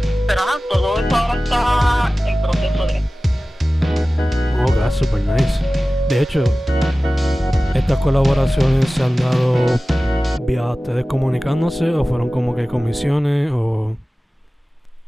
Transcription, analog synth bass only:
0.00 0.36 G#1 medium
0.95 1.63 D#1 medium
1.67 3.06 G#1 loud
3.61 4.29 D#2 medium
4.32 4.64 B1 medium
4.67 6.07 F#1 medium
6.67 7.35 C#2 medium
7.39 8.78 F#1 loud
9.89 10.02 C#2 medium
10.03 10.35 A#1 loud

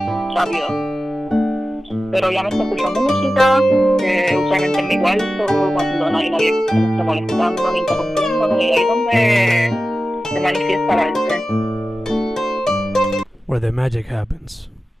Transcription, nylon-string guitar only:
0.07 0.56 G3 soft
0.07 0.56 C4 soft
0.07 0.56 E4 medium
0.69 1.27 D3 medium
1.31 1.78 A3 soft
1.31 1.78 D4 soft
1.31 1.78 F#5 soft
1.90 2.48 A2 medium
2.51 2.98 A3 soft
2.51 2.99 D4 soft
2.51 2.99 F#4 medium
3.09 3.67 G2 medium
3.70 4.18 G3 soft
3.70 4.18 A#3 soft
3.70 4.19 D4 medium
4.30 4.88 D3 medium
4.89 5.37 G3 soft
4.89 5.37 A#3 soft
4.89 5.38 D4 medium
5.50 6.08 D3 medium
6.10 6.58 A3 soft
6.10 6.58 D4 soft
6.10 6.58 F#4 medium
6.71 7.29 A2 medium
7.31 7.78 A3 soft
7.31 7.79 D4 soft
7.31 7.79 F#4 medium
7.90 8.48 D#3 medium
8.50 8.98 A#3 soft
8.50 8.98 D#4 soft
8.50 8.98 G4 medium
9.12 9.69 A#2 medium
9.70 10.18 A#3 soft
9.70 10.18 D#4 soft
9.70 10.19 G4 medium
10.31 10.88 D3 medium
10.90 11.38 A3 soft
10.90 11.38 D4 soft
10.90 11.38 F#4 medium
11.49 12.07 A2 medium
12.09 12.57 A3 soft
12.09 12.57 D4 soft
12.09 12.57 F#4 soft
12.68 13.23 G2 medium

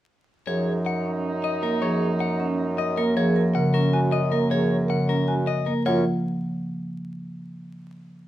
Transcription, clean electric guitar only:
0.47 0.72 C#5 medium
0.86 1.11 F#5 soft
1.44 1.69 D#5 medium
1.63 1.88 A#4 medium
1.82 2.07 C#5 medium
2.20 2.45 F#5 medium
2.78 3.03 D#5 medium
2.97 3.16 A#4 medium
3.17 3.42 C#5 medium
3.55 3.80 F#5 medium
3.74 3.99 A#4 medium
4.12 4.38 D#5 medium
4.31 4.51 A#4 medium
4.51 4.76 C#5 medium
4.90 5.15 F#5 medium
5.09 5.34 A#4 medium
5.47 5.72 D#5 medium
5.66 5.86 A#4 soft
5.86 6.04 C#5 medium

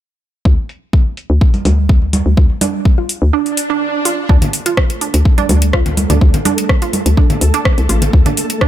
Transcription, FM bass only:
0.45 0.56 D2 medium
1.30 1.39 D2 medium
1.65 2.22 D2 loud
2.26 2.35 D2 medium
2.37 2.48 D2 medium
3.22 3.31 D2 medium
4.29 4.40 D2 loud
5.14 5.23 D2 medium
5.49 6.06 D2 loud
6.10 6.19 D2 medium
6.21 6.32 D2 loud
7.06 7.15 D2 medium
7.41 7.52 D2 medium
7.78 7.87 C2 medium
7.89 8.09 A1 medium
8.13 8.24 D2 medium

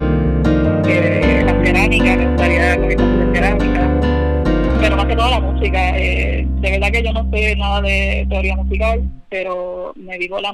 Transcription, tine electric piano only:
0.00 0.06 D#3 soft
0.00 0.06 F3 soft
0.00 0.07 A#3 soft
0.00 1.43 D4 soft
0.00 1.43 A4 medium
0.00 1.21 A#4 medium
0.00 0.45 D5 medium
0.00 0.66 D#5 medium
0.06 1.37 D#3 soft
0.06 1.37 F3 soft
0.06 1.37 A#3 soft
0.45 0.63 D5 medium
0.66 0.84 D#5 medium
0.83 1.02 D5 medium
1.05 1.22 C5 medium
1.21 1.40 A#4 medium
1.42 1.60 B4 medium
1.58 1.85 F3 soft
1.58 1.85 B3 soft
1.58 1.86 D4 soft
1.58 1.72 F4 medium
2.38 2.57 D5 medium
2.60 2.78 B4 soft
2.77 2.97 G4 medium
2.97 3.24 F3 soft
2.97 3.25 B3 soft
2.97 3.25 D4 soft
2.97 3.12 F4 soft
3.13 3.25 G#4 soft
3.27 3.39 B4 medium
3.41 3.60 D5 medium
3.61 3.81 C5 medium
3.84 4.54 B4 medium

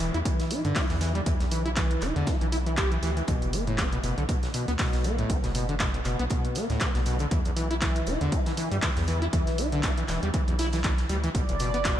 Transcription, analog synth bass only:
0.00 0.11 E1 medium
0.14 0.22 E2 loud
0.65 0.73 G2 medium
0.90 1.22 E2 loud
1.26 1.37 E2 loud
1.40 1.97 B1 medium
2.02 2.12 E1 medium
2.16 2.24 E2 medium
2.41 2.98 B1 loud
3.03 3.22 D2 medium
3.28 3.38 B1 medium
3.42 3.99 F#1 medium
4.04 4.14 F#1 medium
4.18 4.26 B1 medium
4.68 4.76 D2 medium
4.93 5.25 B1 medium
5.30 5.40 B1 loud
5.44 6.01 F#1 medium
6.05 6.16 F#1 medium
6.19 6.28 B1 loud
6.70 6.78 D2 medium
6.95 7.27 B1 loud
7.31 7.42 E2 loud
7.45 8.02 B1 medium
8.07 8.17 E1 medium
8.21 8.29 E2 medium
8.72 8.80 G2 medium
8.97 9.28 E2 loud
9.33 9.43 E2 loud
9.47 10.04 B1 medium
10.09 10.19 E1 medium
10.23 10.31 E2 medium
10.48 11.05 B1 loud
11.09 11.29 D2 medium
11.35 11.45 B1 loud
11.49 11.99 F#1 medium

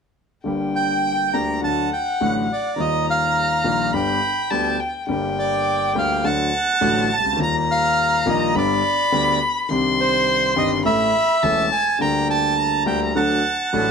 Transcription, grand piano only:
0.44 1.29 G1 medium
0.44 1.29 G2 medium
0.44 1.28 D3 soft
0.44 1.29 G3 soft
0.44 1.29 A#3 soft
0.44 1.30 G4 medium
1.34 1.58 D2 medium
1.34 1.58 D3 medium
1.34 1.58 G3 soft
1.34 1.58 A#3 medium
1.34 1.58 G4 medium
1.62 1.87 D2 medium
1.62 1.87 D3 medium
1.62 1.87 F#3 soft
1.62 1.87 A3 medium
1.62 1.87 F#4 medium
2.21 2.45 A1 medium
2.21 2.45 A2 medium
2.21 2.45 D3 medium
2.21 2.45 F#3 medium
2.21 2.45 A3 medium
2.21 2.45 F#4 medium
2.76 3.60 D#2 medium
2.76 2.77 D#3 soft
2.76 3.60 D#3 medium
2.76 3.60 G3 soft
2.76 3.61 A#3 soft
2.80 3.61 F4 medium
3.64 3.89 A#1 medium
3.64 3.89 A#2 medium
3.64 3.89 D#3 medium
3.64 3.89 G3 medium
3.64 3.89 A#3 medium
3.64 3.89 F4 medium
3.94 4.18 G1 medium
3.94 4.18 G2 medium
3.94 4.18 D3 medium
3.94 4.18 G3 soft
3.94 4.18 B3 soft
3.94 4.18 G4 medium
4.51 4.76 D2 medium
4.51 4.76 D3 medium
4.51 4.76 G3 medium
4.51 4.76 B3 medium
4.51 4.76 G4 medium
5.07 5.92 G1 medium
5.07 5.92 G2 medium
5.07 5.91 D3 medium
5.07 5.91 G3 medium
5.07 5.92 A#3 soft
5.11 5.93 G4 medium
5.95 6.20 D2 medium
5.95 6.20 D3 medium
5.95 6.20 G3 medium
5.95 6.20 A#3 medium
5.95 6.20 G4 medium
6.24 6.49 D2 medium
6.24 6.49 D3 medium
6.24 6.49 F#3 medium
6.24 6.49 A3 medium
6.24 6.49 F#4 medium
6.81 7.06 A1 medium
6.81 7.06 A2 medium
6.81 7.06 D3 medium
6.81 7.06 F#3 medium
6.81 7.06 A3 medium
6.81 7.07 F#4 medium
7.18 7.26 C2 soft
7.25 7.33 C#2 medium
7.32 7.40 D2 medium
7.37 8.22 D#2 medium
7.37 8.21 D#3 medium
7.37 8.21 G3 soft
7.37 8.22 A#3 medium
7.37 8.22 F4 medium
8.26 8.51 A#1 medium
8.26 8.51 A#2 medium
8.26 8.51 D#3 medium
8.26 8.51 G3 medium
8.26 8.51 A#3 medium
8.26 8.51 F4 medium
8.55 8.80 G1 medium
8.55 8.80 G2 medium
8.55 8.79 D3 medium
8.55 8.80 G3 medium
8.55 8.80 B3 medium
8.55 8.80 G4 medium
9.12 9.37 D2 medium
9.12 9.37 D3 medium
9.12 9.37 G3 medium
9.12 9.37 B3 medium
9.12 9.37 G4 medium
9.69 10.53 C2 medium
9.69 10.53 C3 medium
9.69 10.52 D#3 medium
9.69 10.52 C4 medium
9.69 10.53 D4 medium
9.69 10.54 G4 medium
10.56 10.81 G1 medium
10.56 10.81 G2 medium
10.56 10.81 D#3 medium
10.56 10.81 C4 medium
10.56 10.81 D4 medium
10.56 10.81 G4 medium
10.85 11.10 A1 medium
10.85 11.10 A2 medium
10.85 11.09 E3 medium
10.85 11.10 A3 medium
10.85 11.10 C#4 medium
10.85 11.10 A4 medium
11.43 11.67 E1 medium
11.43 11.67 E2 medium
11.43 11.67 E3 medium
11.43 11.67 A3 medium
11.43 11.68 C#4 medium
11.43 11.68 A4 medium
11.99 12.83 D2 medium
11.99 12.00 D3 medium
11.99 12.83 D3 medium
11.99 12.82 G3 medium
11.99 12.83 A#3 medium
11.99 12.84 G4 medium
12.86 13.11 D2 medium
12.86 13.11 D3 medium
12.86 13.11 G3 medium
12.86 13.11 A#3 medium
12.86 13.11 G4 medium
13.15 13.40 D2 medium
13.15 13.40 D3 medium
13.15 13.40 F#3 medium
13.15 13.40 A3 medium
13.15 13.40 D4 medium
13.15 13.40 A4 medium
13.73 13.90 A1 medium
13.73 13.90 A2 medium
13.73 13.90 F#3 medium
13.73 13.90 A3 medium
13.73 13.90 D4 medium
13.73 13.90 A4 medium

